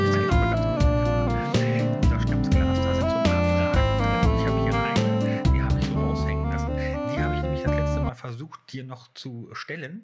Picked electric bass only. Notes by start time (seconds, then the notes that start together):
Already playing: G2
0.32 A1
0.81 A#1
1.54 A#2
2.03 A#1
2.52 F1
3.25 F2
3.74 G#1
4.23 A1
4.97 A2
5.46 C2
5.94 D2
6.19 D2
7.17 D2
7.66 D2